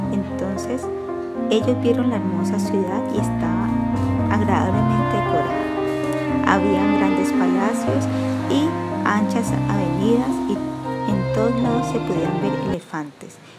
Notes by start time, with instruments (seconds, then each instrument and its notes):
0.02 grand piano F2, cello G#3
0.29 grand piano C4
0.56 grand piano F4
0.83 grand piano G4
1.09 grand piano F4
1.34 cello A#3, grand piano C4
1.60 grand piano G#2, cello C4
1.87 grand piano C4
2.10 cello G3, grand piano D#4
2.38 grand piano F4
2.63 cello G#3, grand piano D#4
2.90 grand piano C4
3.15 grand piano A#1, cello A#3
3.42 grand piano D#4
3.68 grand piano F2
3.93 grand piano G2, cello C4
4.18 cello A#3, grand piano D#4
4.45 grand piano F2
4.70 grand piano C2, cello F4
4.99 grand piano D4
5.26 grand piano G4
5.50 cello D#4, grand piano G#4
5.77 grand piano G4
6.03 grand piano D4
6.28 grand piano F2, cello D4
6.56 grand piano C4
6.81 grand piano G#4
7.09 grand piano A#4
7.34 cello C4, grand piano G#4
7.60 cello A#3, grand piano C4
7.85 grand piano G#2, cello C4
8.13 grand piano C4
8.38 cello F3, grand piano D#4
8.66 grand piano F4
8.92 cello G3, grand piano D#4
9.19 grand piano C4
9.44 grand piano C2, cello D4
9.74 grand piano C4
10.00 cello C4, grand piano D#4
10.29 grand piano F4
10.55 grand piano D#4
10.83 grand piano C4, violin section A#4
11.10 grand piano C2, violin section C5
11.38 grand piano C4
11.63 grand piano D#3, cello D4, violin section F4
11.89 grand piano F4
12.16 grand piano D#3, violin section G4
12.42 grand piano C4, violin section A#4
12.67 grand piano F2, cello C4, violin section G#4